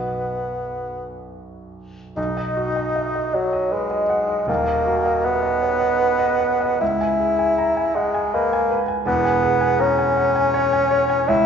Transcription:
Already playing: B1 B3 F#4 B4 D#5
2.17 B1 D#4
2.37 D#5
2.57 F#4
2.76 D#5
2.96 E5
3.15 D#5
3.34 F#3 C#5
3.53 D#5
3.72 G#3 B4
3.91 D#5
4.09 F#5
4.28 D#5
4.47 D#1 D#2 A#3
4.68 D#5
4.86 F#4
5.06 D#5
5.24 B3 E5
5.43 D#5
5.62 C#5
5.80 D#5
5.99 B4
6.19 D#5
6.40 F#5
6.61 D#5
6.81 C#2 E4
7.01 G#5
7.20 G#4
7.39 G#5
7.58 A#5
7.77 G#5
7.95 G#3 F#5
8.14 G#5
8.34 A#3 B4
8.53 G#5
8.71 B4
8.88 G#5
9.05 E1 E2 B3
9.25 G#5
9.43 G#4
9.61 G#5
9.79 C#4 A#5
9.98 G#5
10.16 F#5
10.36 G#5
10.54 C#5
10.73 G#5
10.91 C#5
11.09 G#5
11.28 C#2 E4

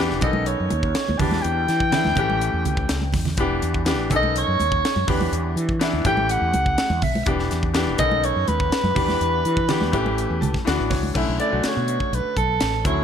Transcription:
Already playing: E2 E3 B3
0.00 D4 G4
0.10 E1, snare
0.21 B1 D#3 B3 C#4 A4 D#5, kick, closed hi-hat, low conga
0.33 high conga
0.46 C#5, closed hi-hat
0.60 F#2
0.71 D#2, closed hi-hat, high conga
0.83 kick
0.95 snare, closed hi-hat
1.08 D#2, high conga
1.18 E2 E3 B3 D4 G4 A5, kick, open hi-hat, low conga
1.31 snare, high conga
1.42 E2 G5, closed hi-hat
1.68 E3, snare, closed hi-hat
1.80 kick
1.91 E3 B3 D4 E4, snare, closed hi-hat, low conga
2.04 E2, snare, high conga
2.16 A1 E3 A3 C#4 G4, kick, closed hi-hat, low conga
2.30 high conga
2.41 closed hi-hat
2.53 E2
2.65 C#2, closed hi-hat, low conga
2.77 kick
2.89 C#2, snare, closed hi-hat
3.02 high conga
3.12 E2, kick, snare, open hi-hat, low conga
3.25 snare, low conga
3.37 E1 E3 B3 D4 G4, kick, closed hi-hat
3.62 E2, closed hi-hat
3.74 kick
3.85 E3 B3 D4 G4, snare, closed hi-hat
3.99 A1
4.10 B1 D#3 B3 C#4 A4, kick, closed hi-hat, low conga
4.16 D#5
4.23 high conga
4.36 C#5, closed hi-hat
4.48 F#2
4.59 D#2, closed hi-hat, high conga
4.72 kick
4.85 snare, closed hi-hat
4.96 F#2, high conga
5.07 E2 E3 B3 D4 G4 B4, kick, open hi-hat, low conga
5.21 high conga
5.32 E2, closed hi-hat
5.56 E3, closed hi-hat
5.69 kick
5.79 E3 B3 D4 E4, snare, closed hi-hat
5.93 E2
6.05 A1 E3 A3 C#4 G4 G5, kick, closed hi-hat, low conga
6.17 high conga
6.29 F#5, closed hi-hat
6.42 E2
6.54 C#2, closed hi-hat, high conga
6.66 kick
6.78 snare, closed hi-hat
6.90 E2, high conga
7.02 B1 E5, kick, open hi-hat, low conga
7.15 high conga
7.26 E1 E3 B3 D4 G4, kick, closed hi-hat
7.39 snare
7.51 E2, snare, closed hi-hat
7.63 kick
7.74 E3 B3 D4 G4, snare, closed hi-hat
7.88 E1
7.97 B1 D#3 B3 C#4 A4 D#5, kick, closed hi-hat, low conga
8.11 high conga
8.23 C#5, closed hi-hat
8.36 F#2
8.48 D#2 B4, closed hi-hat, high conga
8.60 kick
8.72 snare, closed hi-hat
8.83 F#2, high conga
8.95 E2 E3 B3 D4 G4, kick, open hi-hat, low conga
9.08 snare, high conga
9.21 E2, closed hi-hat
9.45 E3, closed hi-hat
9.57 kick
9.68 E3 B3 D4 G4, snare, closed hi-hat, low conga
9.81 E2, snare, high conga
9.92 A1 E3 A3 C#4 G4, kick, closed hi-hat
10.06 high conga
10.18 closed hi-hat
10.30 E2
10.41 C#2 A5, closed hi-hat, high conga, low conga
10.54 kick, snare
10.65 D2 E3 B3 D4 F#4 F#5, snare, closed hi-hat
10.80 A1
10.90 C#2 C#5, kick, snare, open hi-hat, low conga
11.03 high conga
11.14 B1 D3 A3 C#4 E4, kick, crash
11.28 B1
11.38 D3 A3 C#4 E4 D5, closed hi-hat
11.50 B1 D3 A3 C#4 F#4
11.64 C#5, snare, closed hi-hat
11.77 B2
11.88 closed hi-hat
12.00 kick
12.13 B1 B4, closed hi-hat
12.25 muted fretless electric bass stroke
12.37 B1 A4, kick, closed hi-hat
12.60 A1, snare, closed hi-hat
12.84 D2 D3 F#3 C#4 E4 C#5, kick, closed hi-hat

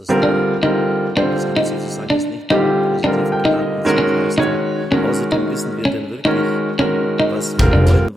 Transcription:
0.09 D3 G3 C4 F4 A#4
0.23 D4
0.62 D3 G3 C4 D#4 F4 A#4
1.16 D3 G3 C4 D4 F4 C5
1.56 D#4
2.10 D4
2.50 D3 G3 C4 D#4 F4 G4
3.04 D3 G3 C4 D4 F4 A#4
3.32 G5
3.45 D#4
3.59 D#5
3.85 D#3 G#3 C#4 F#4 A#4
3.98 C#4
4.38 D#3 G#3 C#4 D#4 F#4 C#5
4.91 D#3 G#3 C#4 F#4 A#4
5.32 D#4
5.85 C#4
6.25 D#3 G#3 C#4 D#4 F#4 A#4
6.78 D#3 G#3 C#4 F#4 A#4
7.20 D#4
7.58 F1 D3 G3 C4 F4 A#4, kick, closed hi-hat
7.73 F1 D4
7.87 snare, closed hi-hat
7.99 muted fretless electric bass stroke

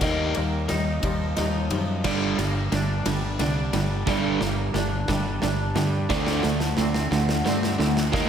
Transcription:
0.01 D#2 D#3 G3 A#3 D#5, kick, snare, ride
0.35 D#2 D#3 G3 A#3, ride
0.68 D#2 D#3 G3 D#4 D#5, snare, ride
1.03 D#2 D#3 F3 G3, kick, ride
1.37 D#2 D#3 G3 D#4 D#5, snare, ride
1.70 F#2 D#3 F3 G3, ride
2.04 G1 G2 D3 G3 D5, kick, snare, crash
2.38 G1 G2 D3 A#3, snare, ride
2.72 G1 G2 D3 D4 D5, snare, ride
3.06 G1 G2 D3 G3, snare, ride
3.39 C2 G2 D3 D4 D5, snare, ride
3.72 G1 G2 D3 G3, snare, ride
4.07 G1 G2 D3 G3 D5, kick, snare
4.41 G1 G2 D3 A#3, snare
4.74 G1 G2 D3 D4 D5, snare
5.08 G1 G2 D3 G3, kick, snare
5.42 G1 G2 D3 D4 D5, snare
5.75 G2 D3 G3, snare
6.09 D2 D3 A3 C4 D4 D5, kick, snare
6.27 snare
6.43 D2 D3 A3, snare
6.60 snare
6.77 D2 D3 A3 C4 D5, snare
6.94 snare
7.11 D2 D3 A3, snare
7.29 snare
7.45 G2 D3 A3 C4 D5, snare
7.63 snare
7.78 D2 D3 A3, snare
7.97 snare
8.12 D#2 D#3 G3 A#3 D#4 D#5, kick, snare

